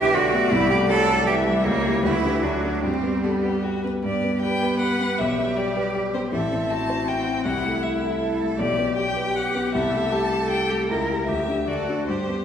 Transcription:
0.00 0.49 B1 medium
0.00 0.16 E3 medium
0.00 0.34 B3 medium
0.00 0.16 G4 medium
0.00 0.16 G4 loud
0.00 0.26 B4 medium
0.00 0.15 E5 loud
0.14 0.35 D3 medium
0.14 0.53 F#4 loud
0.14 0.45 G4 medium
0.14 1.25 D5 loud
0.33 0.54 A3 medium
0.33 0.52 B3 medium
0.51 1.62 C2 medium
0.51 0.91 G3 medium
0.51 0.69 E4 loud
0.70 1.01 A3 medium
0.70 0.78 G4 loud
0.88 1.26 F#3 medium
0.88 1.20 G4 medium
0.88 1.26 A4 loud
1.08 1.39 A4 medium
1.26 1.67 E3 medium
1.26 1.34 G4 loud
1.26 1.58 G4 medium
1.26 1.65 E5 medium
1.46 1.66 G3 medium
1.46 1.66 A3 medium
1.64 2.02 C#2 medium
1.64 2.03 G3 medium
1.64 2.03 A#3 loud
1.64 2.04 C#5 loud
1.85 2.02 E4 medium
1.85 2.02 G4 medium
2.02 2.42 D2 medium
2.02 2.11 G3 medium
2.02 2.44 E4 loud
2.02 2.40 B4 medium
2.23 2.44 E3 medium
2.23 2.41 D4 soft
2.23 2.41 G4 medium
2.41 2.82 D2 medium
2.41 2.85 F#3 medium
2.41 2.84 D4 medium
2.41 2.81 F#4 medium
2.64 2.82 D4 medium
2.64 2.82 F#4 medium
2.82 4.01 G2 medium
2.82 3.85 G3 medium
2.82 3.25 C4 medium
2.82 3.19 G4 medium
3.03 3.36 B3 medium
3.23 3.64 B3 medium
3.23 3.56 G4 medium
3.23 3.31 A4 medium
3.43 3.65 G4 medium
3.43 3.76 B4 medium
3.63 3.83 F#4 medium
3.63 3.97 G4 medium
3.83 4.04 B3 soft
3.83 3.91 B4 medium
4.04 5.15 G2 medium
4.04 5.21 B3 medium
4.04 4.41 G4 medium
4.04 4.41 D5 medium
4.24 4.55 B3 medium
4.41 4.74 G4 medium
4.41 5.22 B4 medium
4.41 4.79 G5 loud
4.63 4.93 B4 medium
4.80 5.12 G4 medium
4.80 5.20 F#5 medium
5.00 5.19 B3 medium
5.19 6.29 B1 medium
5.19 6.32 G3 medium
5.19 6.32 G4 medium
5.19 5.58 E5 medium
5.38 5.68 B3 medium
5.56 5.87 G4 medium
5.56 5.94 D5 medium
5.76 6.06 B4 medium
5.94 6.25 G4 medium
6.14 6.33 B3 soft
6.14 6.21 C5 medium
6.32 7.42 A1 medium
6.32 7.47 C4 medium
6.32 6.73 A4 medium
6.32 6.72 E5 medium
6.51 6.82 C4 medium
6.70 7.01 E4 medium
6.70 7.48 F#4 medium
6.70 7.09 A5 medium
6.90 7.20 C5 medium
7.08 7.38 E4 medium
7.08 7.44 G5 medium
7.27 7.46 C4 medium
7.45 8.56 C2 medium
7.45 8.58 E4 medium
7.45 8.21 E4 medium
7.45 7.84 F#5 medium
7.65 7.95 A3 soft
7.83 8.15 E4 medium
7.83 8.21 E5 medium
8.03 8.33 A4 medium
8.22 8.52 E4 medium
8.22 8.62 A4 medium
8.41 8.60 A3 medium
8.59 9.70 B1 medium
8.59 10.85 G4 medium
8.59 8.98 G4 medium
8.59 8.95 D5 medium
8.79 9.09 B3 medium
8.97 9.28 G4 medium
8.97 9.73 G4 medium
8.97 9.37 G5 loud
9.16 9.47 B4 medium
9.35 9.66 G4 medium
9.35 9.74 F#5 loud
9.55 9.74 B3 medium
9.74 10.86 C2 medium
9.74 10.87 A4 medium
9.74 10.14 E5 medium
9.93 10.24 A3 soft
10.12 10.43 G4 medium
10.12 10.50 A5 loud
10.32 10.63 A4 medium
10.51 10.82 G4 medium
10.51 10.71 G5 loud
10.70 10.90 A3 medium
10.70 10.88 G4 medium
10.89 11.27 C#2 medium
10.89 11.30 E4 medium
10.89 11.26 A#4 medium
10.89 11.29 A#4 medium
11.10 11.27 E4 soft
11.10 11.27 G4 medium
11.27 11.66 D2 medium
11.27 11.66 G4 medium
11.27 11.68 G4 medium
11.27 11.69 E5 medium
11.48 11.66 D4 soft
11.48 11.66 G4 soft
11.67 12.07 D2 medium
11.67 12.11 F#4 medium
11.67 12.07 A4 medium
11.67 12.06 D5 medium
11.88 12.06 D4 soft
11.88 12.06 F#4 soft
12.06 12.45 G2 medium
12.06 12.44 G4 medium
12.06 12.45 G4 soft
12.06 12.45 C5 medium
12.29 12.45 B3 soft

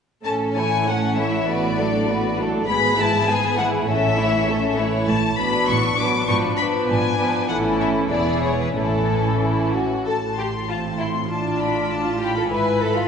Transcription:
0.24 2.65 A1 soft
0.24 2.65 A2 soft
0.24 0.54 A3 soft
0.24 0.54 C#4 soft
0.24 0.54 A4 soft
0.24 0.33 A5 soft
0.56 0.88 E3 soft
0.56 0.87 A3 soft
0.56 0.87 E4 soft
0.56 0.87 C#5 soft
0.56 0.87 G#5 medium
0.86 1.17 A3 soft
0.86 1.17 C#4 soft
0.86 1.18 C#4 soft
0.86 1.18 A4 soft
0.86 1.18 F#5 soft
1.18 1.49 E3 soft
1.18 1.48 A3 soft
1.18 1.49 E4 soft
1.18 1.49 C#5 soft
1.18 1.48 E5 soft
1.48 1.77 A3 soft
1.48 1.77 B3 soft
1.48 1.76 F#4 soft
1.48 1.77 B4 soft
1.48 2.39 D5 soft
1.79 2.09 F#3 soft
1.79 2.08 A3 soft
1.79 2.09 D4 soft
1.79 2.09 A4 soft
2.09 2.38 A3 soft
2.09 2.39 B3 soft
2.09 2.39 F#4 soft
2.09 2.39 B4 soft
2.39 2.69 F#3 soft
2.39 2.69 A3 soft
2.39 2.69 D4 soft
2.39 2.69 A4 soft
2.67 3.87 G#1 soft
2.67 3.88 G#2 soft
2.67 2.96 G#3 soft
2.67 2.96 B3 soft
2.67 2.96 G#4 soft
2.67 2.97 B4 soft
2.67 2.95 B5 medium
2.98 3.28 E3 soft
2.98 3.27 G#3 soft
2.98 3.28 E4 soft
2.98 3.27 G#4 soft
2.98 3.28 A5 medium
3.28 3.58 G#3 soft
3.28 3.58 B3 soft
3.28 3.56 G#4 soft
3.28 3.58 B4 soft
3.28 3.58 G#5 medium
3.58 3.88 E3 soft
3.58 3.88 G#3 soft
3.58 3.88 E4 soft
3.58 3.87 G#4 soft
3.58 3.66 F#5 medium
3.88 5.06 A1 soft
3.88 5.06 A2 soft
3.88 4.16 A3 soft
3.88 4.16 C#4 soft
3.88 4.16 A4 soft
3.88 4.76 E5 medium
4.18 4.48 E3 soft
4.18 4.46 A3 soft
4.18 4.48 E4 soft
4.18 4.48 C#5 soft
4.48 4.76 A3 soft
4.48 4.78 C#4 soft
4.48 4.79 A4 soft
4.77 5.08 E3 soft
4.77 5.08 A3 soft
4.77 5.08 E4 soft
4.77 5.08 C#5 soft
5.07 5.59 A1 medium
5.07 5.59 A2 medium
5.07 5.36 A5 medium
5.38 5.98 F#3 soft
5.38 5.97 B3 soft
5.38 5.97 D4 soft
5.38 5.97 B4 soft
5.38 5.68 B5 medium
5.68 6.19 A1 medium
5.68 6.19 A2 medium
5.68 5.98 C#6 medium
5.97 6.28 F#3 soft
5.97 6.27 B3 soft
5.97 6.28 D4 soft
5.97 6.28 B4 soft
5.97 6.28 D6 medium
6.28 6.79 G#1 medium
6.28 6.79 G#2 medium
6.28 6.57 F3 soft
6.28 6.58 B3 soft
6.28 6.57 D4 soft
6.28 6.57 B4 soft
6.28 6.36 C#6 medium
6.58 7.18 F3 soft
6.58 7.18 B3 soft
6.58 7.17 D4 soft
6.58 7.17 B4 soft
6.58 6.66 B5 medium
6.89 7.40 G#1 medium
6.89 7.40 G#2 medium
6.89 7.49 G#5 medium
7.18 7.49 F3 soft
7.18 7.49 B3 soft
7.18 7.49 D4 soft
7.18 7.49 B4 soft
7.48 8.08 A1 soft
7.48 8.08 A2 soft
7.48 8.09 E3 soft
7.48 8.09 C#4 soft
7.48 8.08 E4 soft
7.48 8.08 A4 soft
7.48 7.56 F#5 medium
7.80 7.88 E5 soft
8.11 8.76 E1 soft
8.11 8.76 E2 soft
8.11 8.76 E3 soft
8.11 8.77 B3 soft
8.11 8.75 E4 soft
8.11 8.77 G#4 soft
8.11 8.43 D5 medium
8.44 8.60 C#5 soft
8.61 8.68 B4 soft
8.76 9.85 A1 soft
8.76 9.85 A2 soft
8.76 9.85 E3 soft
8.76 9.84 C#4 soft
8.76 9.35 E4 soft
8.76 9.35 A4 soft
8.76 9.74 A4 soft
9.42 9.72 E4 soft
9.75 10.07 F#4 soft
10.07 12.47 A1 soft
10.07 12.47 A2 soft
10.07 10.15 A4 soft
10.07 10.36 A5 soft
10.38 10.46 G4 soft
10.38 10.69 C6 soft
10.68 11.26 C4 soft
10.68 10.77 F4 soft
10.68 11.00 A5 soft
10.99 11.07 E4 soft
10.99 11.30 C6 soft
11.30 12.04 D4 soft
11.30 12.49 F4 soft
11.30 11.58 A5 soft
11.61 11.91 B5 soft
11.91 12.21 A5 soft
12.05 12.21 F4 soft
12.19 12.35 G4 soft
12.19 12.50 B5 soft
12.36 12.42 A4 soft
12.49 13.07 G#1 soft
12.49 13.07 G#2 soft
12.49 13.07 E4 soft
12.49 12.79 B4 soft
12.49 12.78 G#5 soft
12.80 12.95 A4 medium
12.80 13.07 B5 soft
12.95 13.07 F4 soft

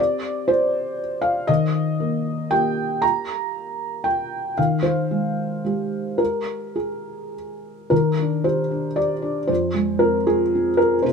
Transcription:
0.00 1.45 C4 soft
0.00 1.45 G4 soft
0.00 0.48 D5 medium
0.48 0.98 C5 medium
1.22 1.47 F5 medium
1.47 2.99 D#3 medium
1.47 2.50 D#5 medium
2.00 2.50 A#3 soft
2.51 4.54 A#3 soft
2.51 4.54 G4 soft
2.51 3.02 G5 medium
3.02 4.05 A#5 medium
4.04 4.57 G5 medium
4.58 6.16 D#3 soft
4.58 4.84 F5 medium
4.83 6.19 C5 medium
5.11 5.63 G#3 soft
5.64 7.87 G#3 soft
5.64 7.88 G4 soft
6.18 6.76 A#4 medium
6.76 7.34 G#4 soft
7.90 9.46 D#3 soft
7.90 8.44 A#4 medium
8.19 8.61 D4 soft
8.44 8.87 G4 soft
8.44 8.97 C5 medium
8.71 9.13 D4 soft
8.96 9.40 G4 soft
8.96 9.49 D5 medium
9.22 9.49 D4 soft
9.47 10.99 F2 soft
9.47 10.00 C5 medium
9.74 10.16 G#3 soft
9.99 10.41 C4 soft
9.99 10.26 A#4 medium
10.27 10.68 F4 soft
10.27 10.78 G#4 medium
10.55 10.95 C4 soft
10.77 11.03 F4 soft
10.77 11.03 A#4 medium
11.02 11.13 C3 soft
11.02 11.13 C5 medium

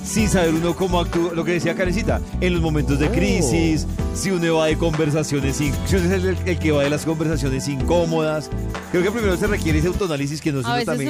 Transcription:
0.00 0.12 G3 medium
0.00 3.95 G3 medium
0.00 0.12 B3 medium
0.00 0.13 D4 medium
0.00 9.98 E4 medium
0.00 0.13 F#4 medium
0.00 3.95 F#5 medium
0.00 3.95 D6 medium
0.17 0.37 E1 loud
0.17 0.47 G3 medium
0.17 0.47 B3 medium
0.17 0.33 B3 medium
0.17 0.47 D4 medium
0.17 0.47 F#4 medium
0.17 kick loud
0.17 closed hi-hat loud
0.17 high conga soft
0.41 0.57 B3 medium
0.41 closed hi-hat soft
0.41 high conga soft
0.66 closed hi-hat medium
0.90 1.08 A1 medium
0.90 closed hi-hat soft
0.90 high conga medium
1.13 1.29 A3 medium
1.13 clap loud
1.13 closed hi-hat medium
1.13 high conga soft
1.37 1.52 A3 medium
1.37 closed hi-hat soft
1.37 high conga soft
1.60 3.93 G3 medium
1.60 2.56 A3 loud
1.60 3.93 B3 medium
1.60 3.94 D4 medium
1.60 3.94 F#4 medium
1.60 closed hi-hat medium
1.85 2.21 E1 loud
1.85 closed hi-hat soft
1.85 high conga medium
2.09 kick loud
2.09 closed hi-hat loud
2.09 high conga soft
2.33 2.51 B1 loud
2.33 closed hi-hat soft
2.33 high conga soft
2.56 3.27 B1 loud
2.56 kick medium
2.56 closed hi-hat medium
2.80 closed hi-hat soft
2.80 high conga medium
3.04 clap loud
3.04 closed hi-hat medium
3.04 high conga soft
3.28 3.46 A1 loud
3.28 closed hi-hat soft
3.28 high conga soft
3.52 3.70 E1 loud
3.52 closed hi-hat soft
3.75 3.94 E1 medium
3.75 high conga medium
3.98 4.17 F1 loud
3.98 5.36 A3 medium
3.98 5.36 B3 medium
3.98 5.37 E4 medium
3.98 5.37 G4 loud
3.98 9.98 A4 medium
3.98 9.98 G5 medium
3.98 9.98 B5 medium
3.98 kick loud
3.98 closed hi-hat medium
3.98 high conga soft
4.23 closed hi-hat soft
4.23 high conga soft
4.47 closed hi-hat medium
4.71 4.89 A1 medium
4.71 closed hi-hat soft
4.71 high conga medium
4.95 clap loud
4.95 closed hi-hat medium
4.95 high conga soft
5.19 closed hi-hat soft
5.19 high conga soft
5.41 7.74 A3 medium
5.41 7.74 B3 medium
5.41 6.37 E4 loud
5.41 7.75 E4 medium
5.41 7.75 G4 medium
5.41 kick medium
5.41 closed hi-hat medium
5.66 6.76 F1 loud
5.66 closed hi-hat soft
5.66 high conga medium
5.89 kick loud
5.89 closed hi-hat loud
5.89 high conga soft
6.14 closed hi-hat soft
6.14 high conga soft
6.37 closed hi-hat medium
6.61 closed hi-hat soft
6.61 high conga medium
6.85 clap loud
6.85 closed hi-hat medium
6.85 high conga soft
7.09 closed hi-hat soft
7.09 high conga soft
7.32 7.51 A1 medium
7.32 closed hi-hat soft
7.57 high conga medium
7.80 7.98 F1 loud
7.80 8.09 A3 medium
7.80 8.09 B3 medium
7.80 7.96 B3 medium
7.80 8.09 E4 medium
7.80 8.09 G4 medium
7.80 kick loud
7.80 closed hi-hat loud
7.80 high conga soft
8.04 8.19 B3 medium
8.04 closed hi-hat soft
8.04 high conga soft
8.28 closed hi-hat medium
8.52 8.70 A1 medium
8.52 closed hi-hat soft
8.52 high conga medium
8.76 clap loud
8.76 closed hi-hat medium
8.76 high conga soft
8.99 9.18 A3 medium
8.99 closed hi-hat soft
8.99 high conga soft
9.22 9.98 A3 medium
9.22 9.98 A3 loud
9.22 9.98 B3 medium
9.22 9.98 E4 medium
9.22 9.98 G4 medium
9.22 kick medium
9.22 closed hi-hat medium
9.47 9.83 F1 loud
9.47 closed hi-hat soft
9.47 high conga medium
9.71 kick loud
9.71 closed hi-hat medium
9.71 high conga soft
9.94 9.98 C2 loud
9.94 closed hi-hat soft
9.94 high conga soft

